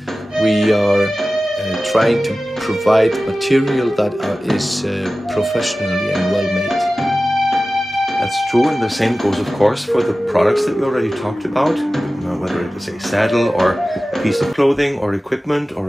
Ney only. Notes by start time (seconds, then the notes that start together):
0.34 D#5
0.62 D5
0.78 D5
1.18 D#5
1.47 D5
1.74 C5
2.04 A#4
2.29 C5
2.59 A#4
2.84 A#4
3.11 G4
3.85 G#4
3.95 G4
4.03 F4
4.13 G4
5.24 F5
5.31 D#5
5.59 D5
5.72 D5
6.14 D#5
6.41 D5
6.68 F5
6.96 G5
9.87 A#4
10.21 A#4
10.31 G#4
10.72 G4
10.92 G#4
11.06 G4
11.16 F4
11.28 D#4
11.41 D4
13.18 D5
13.46 C5
13.61 D5 D#5
13.77 F5
13.88 D#5
14.00 D5
14.12 C5
14.29 A#4